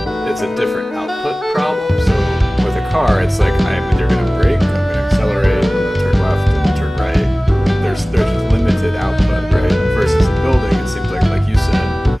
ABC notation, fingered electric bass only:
X:1
M:4/4
L:1/16
Q:"Swing" 1/4=118
K:Em
V:1 name="Fingered electric bass" clef=bass
z16 | E,,,2 B,,,4 A,,,2 G,,,2 E,,,4 B,,,2- | B,,,2 F,,,4 C,,2 B,,,2 A,,,4 F,,,2 | G,,,2 D,,4 C,,2 B,,,2 G,,,4 A,,,2 |
B,,,2 F,,,4 B,,,2 A,,,2 F,,,3 B,,, ^D,,2 | E,,,2 B,,,4 A,,,2 G,,,2 E,,,4 B,,,2 |]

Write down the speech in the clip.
it's a different output problem. So with a car, it's like I'm either going to brake, I'm going to accelerate, I'm going to turn left, I'm going to turn right. There's there's limited output, right? Versus a building, it seems like like you said,